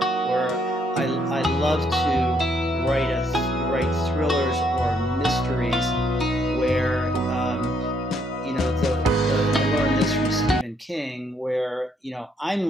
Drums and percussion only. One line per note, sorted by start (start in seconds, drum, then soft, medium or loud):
8.11 snare soft
8.59 snare medium
8.83 snare medium
9.06 kick loud
9.06 crash loud
9.53 ride medium
10.01 snare loud
10.01 ride medium
10.49 kick medium
10.49 ride medium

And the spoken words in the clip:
where I I love to write a write thrillers or mysteries where um, you know the the and I learned this from Stephen King, where you know I'm